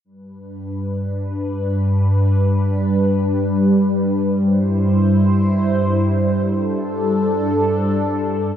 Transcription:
0.05 G2 G3 D4 B4
4.33 G2 E4 C5
6.48 D4 A4

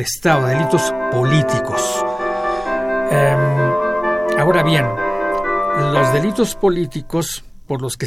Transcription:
0.28 C3 G3 E4 C5 E5
0.43 G5
0.51 G3 E4 C5 A5
0.75 C3 G3 E4 C5
0.90 B5
0.99 G3 E4 C5 C6
1.22 C3 A3 F4 D5 D6
1.47 A3 F4 D5 A5
1.69 B2 G3 F4 D5 B5
1.94 G3 F4 D5 A5
2.18 B2 G3 F4 D5 G5
2.43 G3 F4 D5
2.66 C3 G3 E4 C5
2.88 G3 E4 C5
3.11 F2 A3 F4 C5 F5
3.23 A5
3.34 A3 F4 C5 B5
3.57 F2 A3 F4 C5
3.67 C6
3.79 A3 F4 C5 D6
3.91 C6
4.02 F2 A3 F4 D5 A5
4.25 A3 F4 D5 B5
4.48 G2 G3 E4 C5 C6
4.61 D6
4.72 G3 E4 C5
4.84 C6
4.95 G2 G3 E4 C5 B5
5.20 G3 E4 C5
5.32 C6
5.43 G2 G3 F4 B4 D6
5.69 G3 F4 B4
5.94 C3 G3 E4 C5 C6

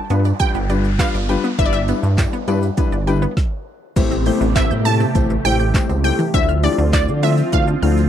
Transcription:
Already playing: A5, noise sweep
0.10 G2 G3 B3 D4 F4 B4, closed hi-hat, tambourine, shaker
0.25 D5, tambourine, shaker
0.39 G3 D4 F4 B4 G5, kick, closed hi-hat, tambourine, shaker
0.55 G1 B3, shaker
0.69 G3 D4 F4 B4 D5, closed hi-hat, tambourine, shaker
0.85 shaker
0.99 G3 B3 D4 F4 B4 F5, kick, snare, clap, closed hi-hat, tambourine, shaker
1.14 G1 D5, shaker
1.29 G3 D4 F4 B4 G5, closed hi-hat, tambourine, shaker
1.44 B3, shaker
1.58 G1 G3 D4 E4 B4 D5 E5, kick, closed hi-hat, tambourine, shaker
1.66 D5
1.73 E5 G5, shaker
1.88 G3 B3 D4 E4 B4, closed hi-hat, tambourine, shaker
2.03 G2, shaker
2.18 G3 D4 E4 D5 G5, kick, snare, clap, closed hi-hat, tambourine, shaker
2.33 B3, shaker
2.48 G2 G3 D4 E4 B4 D5, closed hi-hat, tambourine, shaker
2.62 tambourine, shaker
2.77 G3 B3 D4 E4 B4, kick, closed hi-hat, tambourine, shaker
2.92 G1 D5, shaker
3.07 G3 D4 E4 B4 G5, closed hi-hat, tambourine, shaker
3.22 B3, shaker
3.37 kick, snare
3.96 A1 C3 E3 A3 C4 E4 G4 C5, kick, closed hi-hat, crash, tambourine, downlifter, shaker
4.11 C4, shaker
4.26 A3 C4 E4 G4 C5 G6, open hi-hat, tambourine, shaker
4.41 A1 E3, shaker
4.56 A3 C4 E4 G4 C5 E5, kick, snare, clap, closed hi-hat, tambourine, shaker
4.71 A2 G6, shaker
4.85 A3 C4 E4 G4 A4 A5, open hi-hat, tambourine, shaker
5.00 C4, tambourine, shaker
5.15 A1 A3 C4 E4 G4 C5 G6, kick, closed hi-hat, tambourine, shaker
5.30 E3, shaker
5.45 A1 A3 C4 E4 G4 C5 G5, open hi-hat, tambourine, shaker
5.60 G6, shaker
5.74 E3 A3 C4 E4 G4 C5, kick, snare, clap, closed hi-hat, tambourine, shaker
5.89 C#2 C4, tambourine, shaker
6.04 A3 C4 E4 G4 C5 G5 G6, open hi-hat, tambourine, shaker
6.19 E3, tambourine, shaker
6.34 D2 F3 A3 C4 D4 E4 F4 C5 E5, kick, closed hi-hat, tambourine, shaker
6.49 F6, shaker
6.63 E3 A3 D4 E4 F4 G4 D5, open hi-hat, tambourine, shaker
6.78 D2 D4, shaker
6.93 A3 D4 E4 F4 C5 D5 F6, kick, snare, clap, closed hi-hat, tambourine, shaker
7.08 D3, shaker
7.23 A3 D4 E4 F4 C5 E5, open hi-hat, tambourine, shaker
7.38 tambourine, shaker
7.52 D2 E3 A3 D4 E4 F4 C5 F5, kick, closed hi-hat, tambourine, shaker
7.67 D4, shaker
7.82 D2 A3 D4 E4 F4 C5 F6, open hi-hat, tambourine, shaker
7.97 tambourine, shaker

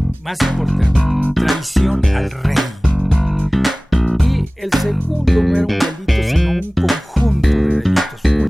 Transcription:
0.14 closed hi-hat
0.28 closed hi-hat
0.41 F1, snare, clap
0.55 closed hi-hat
0.68 F#1, closed hi-hat
0.82 kick, closed hi-hat
0.95 G1, kick, closed hi-hat
1.10 closed hi-hat
1.22 closed hi-hat
1.36 A#1, closed hi-hat
1.49 snare, clap
1.76 C2, kick, closed hi-hat
1.91 closed hi-hat
2.03 G2, kick, closed hi-hat
2.30 closed hi-hat
2.44 G1, closed hi-hat
2.57 snare, clap
2.84 F#1, kick, closed hi-hat
2.99 closed hi-hat
3.11 G1, kick, closed hi-hat
3.26 closed hi-hat
3.39 closed hi-hat
3.53 C2, closed hi-hat
3.65 snare, clap
3.80 closed hi-hat
3.92 A#1, kick, closed hi-hat
4.07 closed hi-hat
4.20 G1, kick, closed hi-hat
4.46 closed hi-hat
4.60 closed hi-hat
4.73 G1, snare, clap
4.87 closed hi-hat
5.00 E1, closed hi-hat
5.15 closed hi-hat
5.27 F2, kick, closed hi-hat
5.54 closed hi-hat
5.68 G2, closed hi-hat
5.81 snare, clap
5.96 closed hi-hat
6.08 A2, kick, closed hi-hat
6.23 closed hi-hat
6.36 F3, kick, closed hi-hat
6.62 closed hi-hat
6.77 F2, closed hi-hat
6.89 snare, clap
7.04 closed hi-hat
7.16 C#2, kick, closed hi-hat
7.31 closed hi-hat
7.43 D2, kick, closed hi-hat
7.58 closed hi-hat
7.70 closed hi-hat
7.85 F#2, closed hi-hat
7.97 snare, clap
8.24 D2, kick, closed hi-hat
8.39 closed hi-hat

